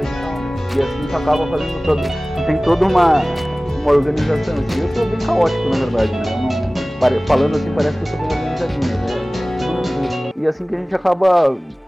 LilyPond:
<<
  \new Staff \with { instrumentName = "Electric slide guitar" } { \time 4/4 \key b \dorian \tempo 4 = 116 r4. a'4 b'8 cis''8 cis''16 e''16 | fis''8 e''8 d''8 b'8 b'4. r8 | r4. a'4 b'8 cis''8 cis''16 e''16 | fis''8 e''8 cis''8 a'8 a'4. r8 |
r4. a'4 b'4 cis''16 cis''16 | }
  \new Staff \with { instrumentName = "Electric slide guitar" } { \time 4/4 \key b \dorian cis''16 b'16 a'8 fis'8 r2 r8 | r2. r8 e''8 | c''16 e''16 c''8 a'8 r2 r8 | r2. r8 fis''16 a''16 |
fis''16 e''16 cis''8 b'8 r2 r8 | }
  \new Staff \with { instrumentName = "Twelve-string acoustic guitar" } { \time 4/4 \key b \dorian <b, fis b cis' b'>4 <fis b cis' b'>8 <b cis' b'>8 <b, fis b cis' b'>4 <fis b cis' b'>4 | <d fis b fis' a'>4 <fis b fis' a'>8 <b fis' a'>8 <d fis b fis' a'>4 <fis b fis' a'>4 | <a, e fis a cis' a'>8 <fis a cis' a'>8 <fis a cis' a'>8 <fis a cis' a'>8 <a, e fis a cis' a'>4 <fis a cis' a'>8 <fis, cis fis a cis' gis'>8~ | <fis, cis fis a cis' gis'>4 <fis a cis' gis'>8 <fis a cis' gis'>8 <fis, cis fis a cis'>4 <fis a cis' gis'>4 |
<b, fis b cis' fis'>8 <b cis' fis'>8 <fis b cis' fis'>8 <b cis' fis'>8 <b, fis b cis' fis'>4 <fis b cis' fis'>4 | }
  \new Staff \with { instrumentName = "Fingered electric bass" } { \clef bass \time 4/4 \key b \dorian b,,8 b,,8 fis,,8 b,,8 b,,8 b,,8 b,,8 e,8 | d,8 d,8 a,,8 d,8 d,8 d,8 d,8 b,,8 | a,,8 a,,8 e,,8 a,,8 a,,8 a,,8 a,,8 fis,,8 | fis,,8 fis,,8 cis,8 fis,,8 fis,,8 fis,,8 fis,,8 a,,8 |
b,,8 b,,8 fis,,8 b,,8 b,,8 b,,8 b,,8 b,8 | }
  \new DrumStaff \with { instrumentName = "Drums" } \drummode { \time 4/4 r4 r4 r4 r4 | r4 r4 r4 r4 | <hh bd>8 hh16 bd16 <hh sn>16 bd16 hh8 hh8 hh8 <hh sn>8 <hh bd>8 | hh8 hh16 bd16 <hh sn>8 hh8 <hh bd>8 hh8 <hh sn>8 hh8 |
<hh bd>8 hh16 bd16 <hh sn>16 bd16 hh8 hh8 hh8 <hh sn>8 hh8 | }
>>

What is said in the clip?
edital, né? E assim tu acaba fazendo todo. Tu tem toda uma, uma organização, assim. Eu sou bem caótico, na verdade, né? Eu não, não falando assim parece que eu sou bem organizadinho, mas é tudo no fluxo. E assim que a gente acaba